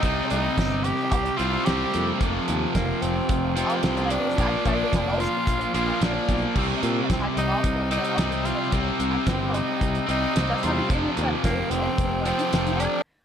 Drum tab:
CC |----------------|----------------|----------------|x---------------|
HH |x-x-x-x-xxx-x-x-|x-x-x-x-x-xxxxx-|x-x-x-x-xxx-x-x-|--x-x-x-x-xxxxx-|
SD |----o-------o---|----o-o-----o---|----o-------o---|----o-o-----o---|
BD |o---o---o-------|o---o---o-------|o-o-o---o-----o-|o---o---o-------|

CC |----------------|----------------|
HH |x-x-x-x-xxx-x-x-|x-x-x-x-x-xxxxx-|
SD |----o-------o---|----o-------o---|
BD |o---o---o-------|o---o---o-------|